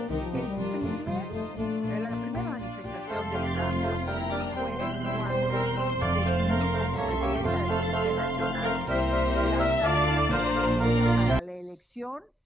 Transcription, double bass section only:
0.10 0.18 C2 medium
0.34 0.42 C2 soft
0.58 0.66 F1 soft
0.83 0.91 F1 soft
1.07 1.15 F1 soft
1.32 1.40 F1 soft
1.58 1.66 A#1 soft
1.84 1.92 A#1 soft
2.09 2.17 A#1 soft
2.35 2.43 A#1 soft
2.60 2.68 A#1 soft
2.85 2.93 A#1 soft
3.11 4.52 F1 soft
4.56 6.02 E1 soft
6.01 6.95 F1 soft
6.98 7.45 C2 medium
7.45 8.86 F1 medium
8.89 9.80 C2 medium
9.84 10.31 D2 medium
10.32 11.29 A#1 medium
11.28 11.39 C2 medium

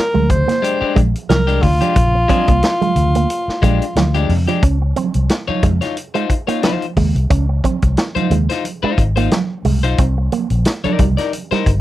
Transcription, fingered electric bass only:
0.15 0.44 D2 medium
0.81 muted fingered electric bass stroke soft
0.96 1.13 A#1 loud
1.30 1.58 C2 medium
1.63 1.79 D2 medium
1.96 2.25 A#1 medium
2.48 2.61 C2 loud
2.96 3.25 D2 medium
3.48 muted fingered electric bass stroke soft
3.63 3.79 A#1 medium
3.96 4.25 D2 medium
4.29 4.46 F2 medium
4.63 4.92 C#2 medium
5.15 5.28 C2 medium
5.48 muted fingered electric bass stroke soft
5.63 5.79 F2 medium
6.97 7.13 D#2 medium
7.15 7.28 C2 medium
7.30 7.59 C#2 medium
7.83 7.96 C2 medium
8.16 muted fingered electric bass stroke soft
8.30 8.47 D#2 medium
8.83 muted fingered electric bass stroke soft
8.98 9.27 G#1 medium
9.65 9.84 C2 medium
9.84 9.97 B1 medium
9.99 10.28 C2 loud
10.51 10.64 A#1 medium
10.85 muted fingered electric bass stroke soft
10.99 11.16 C2 loud
11.51 muted fingered electric bass stroke soft
11.66 11.80 G1 medium

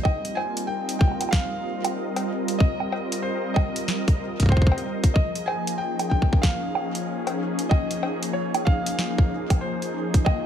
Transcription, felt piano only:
0.03 0.37 D#5 loud
0.35 0.66 G#5 loud
0.67 0.98 G5 loud
0.99 1.33 G5 loud
1.31 2.63 F5 loud
2.58 3.19 D#5 loud
3.22 3.56 C5 medium
3.54 4.54 D#5 loud
4.50 5.11 C5 medium
5.14 5.44 D#5 loud
5.46 5.80 G#5 loud
5.78 6.08 G5 loud
6.10 6.43 G5 loud
6.42 7.74 F5 loud
7.69 8.36 D#5 loud
8.33 8.67 C#5 medium
8.65 9.58 F5 loud
9.61 10.22 C5 medium
10.25 10.45 D#5 loud

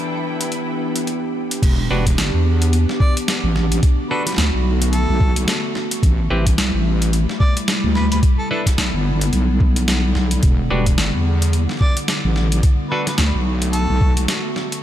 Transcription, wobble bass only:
1.63 1.88 E1 loud
1.90 2.16 E1 loud
2.18 2.31 G1 loud
2.34 2.86 E2 loud
3.44 3.81 A1 loud
4.38 4.51 D2 medium
4.54 5.07 B1 loud
5.09 5.46 B1 loud
6.03 6.29 A1 loud
6.31 6.56 A1 loud
6.58 6.72 C2 loud
6.74 7.27 A1 loud
7.84 8.21 D2 loud
8.78 8.92 B1 loud
8.94 9.31 G1 medium
9.33 10.14 B1 loud
10.15 10.41 B1 loud
10.43 10.69 E1 loud
10.71 10.97 E1 medium
10.98 11.12 G1 medium
11.14 11.67 E2 loud
12.25 12.62 A1 loud
13.19 13.32 D2 loud
13.35 13.87 B1 loud
13.90 14.27 B1 loud

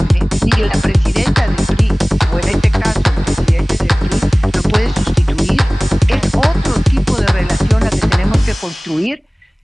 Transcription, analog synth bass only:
0.21 0.27 G1 medium
0.31 0.38 G1 loud
0.42 0.48 G1 medium
0.63 0.69 G1 medium
0.73 0.80 G1 loud
0.84 0.91 G1 loud
1.05 1.12 A1 medium
1.16 1.22 G1 loud
1.26 1.33 G1 medium
1.47 1.54 G1 medium
1.58 1.64 G1 loud
1.69 1.75 G1 medium
1.90 1.96 G1 medium
2.00 2.07 G1 loud
2.11 2.17 G1 medium
2.32 2.38 G1 medium
2.43 2.49 G1 loud
2.53 2.60 G1 medium
2.74 2.81 G2 medium
2.85 2.91 G1 loud
2.95 3.02 G1 medium
3.17 3.23 G1 medium
3.27 3.34 G1 loud
3.38 3.44 F1 medium
3.59 3.65 G1 medium
3.69 3.76 G1 loud
3.80 3.86 G1 medium
4.01 4.07 G1 medium
4.12 4.18 G1 loud
4.22 4.29 G1 medium
4.43 4.50 G2 medium
4.54 4.60 G1 loud
4.64 4.71 G1 loud
4.86 4.92 G1 medium
4.96 5.03 G1 loud
5.07 5.13 F1 medium
5.28 5.34 G1 medium
5.38 5.45 G1 loud
5.49 5.55 G1 loud
5.70 5.76 G1 medium
5.81 5.87 G1 loud
5.91 5.98 G1 medium
6.12 6.19 G2 medium
6.23 6.29 G1 loud
6.33 6.40 G1 loud
6.54 6.61 G1 medium
6.65 6.72 G1 loud
6.76 6.82 F1 medium
6.97 7.03 G1 medium
7.07 7.14 G1 loud
7.18 7.24 G1 medium
7.39 7.45 G1 medium
7.50 7.56 G1 loud
7.60 7.67 G1 medium
7.81 7.88 G2 medium
7.92 7.98 G1 loud
8.02 8.09 A1 loud
8.24 8.30 G1 medium
8.34 8.54 G1 loud

